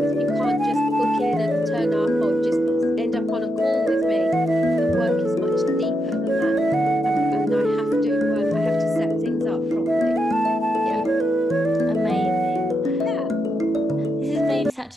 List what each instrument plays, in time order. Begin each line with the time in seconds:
Already playing: kalimba G#4 B4
0.00 kalimba D4, flute D5
0.13 kalimba F#4, flute D5
0.28 kalimba A3, flute E5
0.43 kalimba D4, flute F#5
0.59 flute G#5
0.74 kalimba D4, flute A5
0.88 kalimba A4, flute A5
1.03 kalimba A3
1.18 kalimba G#4, flute F#5
1.33 kalimba E3, flute E5
1.48 kalimba C#5, flute D5
1.63 kalimba A4
1.67 flute C#5
1.78 kalimba E4
1.82 flute B4
1.92 kalimba G#4
2.07 kalimba B3
2.23 kalimba E4
2.52 kalimba E4
2.68 kalimba B4
2.83 kalimba B3
2.98 kalimba A4
3.13 kalimba A3
3.29 kalimba E5
3.58 kalimba A4, flute E5
3.74 kalimba D5
3.87 kalimba E4, flute C#5
4.02 kalimba B4, flute E5
4.33 kalimba E3, flute F#5
4.47 kalimba E4, flute E5
4.63 kalimba B3
4.78 kalimba A4, flute D5
4.93 kalimba F#3, flute C#5
5.08 flute B4, kalimba C#5
5.25 flute A4
5.37 kalimba F#4, flute A4
5.52 kalimba B4
5.68 kalimba C#4
5.82 kalimba E5
6.12 kalimba A3
6.27 kalimba A4, flute C#5
6.42 kalimba E4
6.57 kalimba D5, flute E5
6.72 kalimba D3, flute F#5
6.86 kalimba A4
7.03 flute F#5
7.17 kalimba D4
7.32 kalimba G#4
7.47 kalimba A3, flute B4
7.61 kalimba A4, flute A4
7.92 kalimba D4, flute B4
8.07 kalimba D4, flute C#5
8.21 kalimba A3
8.36 kalimba G#4, flute D5
8.51 kalimba E3, flute E5
8.66 kalimba B4
8.96 kalimba E4
9.10 kalimba A4
9.26 kalimba B3
9.41 kalimba B4
9.71 kalimba E4
9.86 kalimba E4, flute E5
10.01 kalimba B3
10.16 kalimba A4, flute G#5
10.31 kalimba A3, flute A5
10.45 kalimba E5
10.61 flute A5
10.75 kalimba A4
10.90 kalimba D5
11.05 kalimba E4, flute C#5
11.20 kalimba B4, flute B4
11.50 kalimba E3, flute C#5
11.65 kalimba E4, flute D5
11.80 kalimba B3
11.95 kalimba A4, flute E5
12.09 kalimba F#3, flute F#5
12.25 kalimba C#5
12.55 kalimba F#4
12.70 kalimba B4
12.85 kalimba C#4
13.00 kalimba E5
13.30 kalimba A3
13.45 kalimba A4
13.60 kalimba E4
13.75 kalimba D5
13.90 kalimba D3
14.05 kalimba A4
14.35 kalimba D4, flute E5
14.50 kalimba G#4
14.64 kalimba A3, flute D5